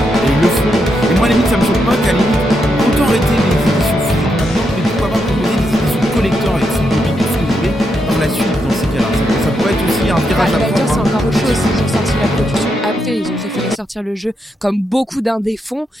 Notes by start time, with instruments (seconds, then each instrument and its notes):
Already playing: overdriven electric guitar A2 E3 A3
0.00 overdriven electric guitar A2, lead electric guitar B3 B4
0.12 picked electric bass A1, lead electric guitar A3 A4, snare
0.27 picked electric bass A1, overdriven electric guitar A2 E3 A3, lead electric guitar C#4 C#5, kick, ride
0.42 picked electric bass A1, snare
0.57 picked electric bass D2, overdriven electric guitar A2 E3 A3, kick, ride
0.70 picked electric bass E1, overdriven electric guitar E2 B2 E3, lead electric guitar B3 B4, snare
0.86 picked electric bass E1, overdriven electric guitar E2 B2 E3, kick, ride
1.01 picked electric bass E1, snare
1.16 picked electric bass B1, overdriven electric guitar E2 B2 E3, lead electric guitar D4 D5, kick, ride
1.30 picked electric bass E1, snare
1.43 picked electric bass E1, overdriven electric guitar E2 B2 E3, lead electric guitar E4 E5, kick, ride
1.60 picked electric bass B1, snare
1.73 picked electric bass C#2, overdriven electric guitar E2 B2 E3, lead electric guitar A3 A4, kick, ride
1.88 picked electric bass D2, overdriven electric guitar D3 A3 D4, lead electric guitar B3 B4, snare
2.02 picked electric bass D2, overdriven electric guitar D3 A3 D4, kick, ride
2.19 snare
2.33 picked electric bass D2, overdriven electric guitar D3 A3 D4, lead electric guitar B3 B4, kick, ride
2.48 picked electric bass D2, lead electric guitar A3 A4, snare
2.61 picked electric bass D2, overdriven electric guitar D3 A3 D4, lead electric guitar C#4 C#5, kick, ride
2.78 picked electric bass D2, snare
2.92 picked electric bass D2, overdriven electric guitar D3 A3 D4, kick, ride
3.05 picked electric bass G1, overdriven electric guitar G2 D3 G3, lead electric guitar B3 B4, snare
3.21 picked electric bass G1, overdriven electric guitar G2 D3 G3, kick, ride
3.37 picked electric bass G1, snare
3.51 picked electric bass D2, overdriven electric guitar G2 D3 G3, lead electric guitar D4 D5, kick, ride
3.66 picked electric bass G1, snare
3.79 picked electric bass G1, overdriven electric guitar G2 D3 G3, lead electric guitar E4 E5, kick, snare
3.94 picked electric bass D2
4.09 picked electric bass G1, overdriven electric guitar G2 D3 G3, lead electric guitar A3 A4, kick, mid tom
4.24 picked electric bass G1, lead electric guitar E3 B3 E4 B4, floor tom
4.39 picked electric bass A1, kick, crash
4.54 picked electric bass A1, snare
4.62 kick
4.66 picked electric bass A1, lead electric guitar C#4 C#5, kick, open hi-hat
4.80 picked electric bass A1, lead electric guitar E3 E4
4.85 snare
4.95 picked electric bass A1, lead electric guitar C#4 C#5, kick, open hi-hat
5.10 picked electric bass A1, lead electric guitar C#4 C#5
5.15 snare
5.27 picked electric bass C#2, lead electric guitar B3 B4, kick, open hi-hat
5.40 lead electric guitar A3 A4
5.44 snare
5.54 picked electric bass D2, lead electric guitar A3 A4, kick, open hi-hat
5.71 picked electric bass D2, snare
5.80 lead electric guitar B3, kick
5.85 picked electric bass D2, lead electric guitar B4, kick, open hi-hat
5.97 picked electric bass D2, lead electric guitar B3 B4
6.02 snare
6.13 picked electric bass F#2, lead electric guitar A3, kick, open hi-hat
6.17 lead electric guitar A4
6.29 picked electric bass D2, snare
6.45 picked electric bass D2, kick, open hi-hat
6.56 picked electric bass D2, lead electric guitar A3 A4
6.62 snare
6.75 picked electric bass F#1, kick, open hi-hat
6.90 picked electric bass F#1, snare
6.98 kick
7.03 picked electric bass F#1, lead electric guitar C#4 C#5, kick, open hi-hat
7.18 picked electric bass F#1, lead electric guitar B3 B4, snare
7.33 picked electric bass F#1, lead electric guitar A3, kick, open hi-hat
7.37 lead electric guitar A4
7.48 picked electric bass F#1, lead electric guitar C#4, snare
7.52 lead electric guitar C#5
7.64 picked electric bass C#2, lead electric guitar C#4, kick, open hi-hat
7.68 lead electric guitar C#5
7.80 snare
7.94 picked electric bass B1, lead electric guitar D#4 D#5, kick, open hi-hat
8.07 picked electric bass B1, snare
8.16 kick
8.23 picked electric bass B1, kick, open hi-hat
8.38 picked electric bass B1, snare
8.54 picked electric bass E2, kick, open hi-hat
8.68 picked electric bass B1, snare
8.84 picked electric bass B1, kick, open hi-hat
8.97 picked electric bass B1, lead electric guitar A3, snare
9.01 lead electric guitar A4
9.12 picked electric bass A1, overdriven electric guitar A2 E3 A3, kick, open hi-hat
9.27 picked electric bass A1, lead electric guitar B3 B4, snare
9.36 lead electric guitar C#4, kick
9.42 picked electric bass A1, overdriven electric guitar A2 E3, lead electric guitar C#5, kick, open hi-hat
9.54 picked electric bass A1, lead electric guitar B3 B4
9.59 snare
9.69 picked electric bass A1, overdriven electric guitar A2 E3 A3, lead electric guitar A3, kick, open hi-hat
9.74 lead electric guitar A4
9.83 picked electric bass A1, lead electric guitar B3
9.88 lead electric guitar B4, snare
9.96 lead electric guitar C#4
10.01 picked electric bass E2, overdriven electric guitar A2 E3, lead electric guitar C#5, kick, open hi-hat
10.17 snare
10.25 lead electric guitar D4
10.30 picked electric bass D2, overdriven electric guitar D3 A3 D4, lead electric guitar D5, kick, open hi-hat
10.46 picked electric bass D2, snare
10.53 kick
10.60 picked electric bass D2, overdriven electric guitar D3 A3, kick, open hi-hat
10.74 picked electric bass D2, snare
10.89 picked electric bass F#2, overdriven electric guitar D3 A3, kick, open hi-hat
11.04 picked electric bass D2, snare
11.19 picked electric bass D2, overdriven electric guitar D3 A3, kick, open hi-hat
11.33 picked electric bass D2, lead electric guitar F#3 F#4, snare
11.48 picked electric bass F#1, overdriven electric guitar F#2 C#3 F#3, kick, open hi-hat
11.63 picked electric bass F#1, snare
11.71 kick
11.78 picked electric bass F#1, overdriven electric guitar F#2 C#3, lead electric guitar C#4 C#5, kick, open hi-hat
11.92 picked electric bass F#1, lead electric guitar E3 E4, snare
12.07 picked electric bass F#1, overdriven electric guitar F#2 C#3 F#3, lead electric guitar C#4 C#5, kick, open hi-hat
12.21 picked electric bass F#1, lead electric guitar C#4 C#5, snare
12.31 lead electric guitar A3 A4
12.35 picked electric bass A1, overdriven electric guitar F#2 C#3, lead electric guitar C#4 C#5, kick, open hi-hat
12.54 lead electric guitar D4, snare
12.59 lead electric guitar D5
12.65 overdriven electric guitar B2 F#3 B3, lead electric guitar D#4 D#5
12.96 overdriven electric guitar B2 F#3
13.25 overdriven electric guitar B2 F#3
13.35 lead electric guitar C#4
13.54 overdriven electric guitar B2 F#3, lead electric guitar B3 B4, snare
13.69 lead electric guitar E3 D#4 E4 D#5, snare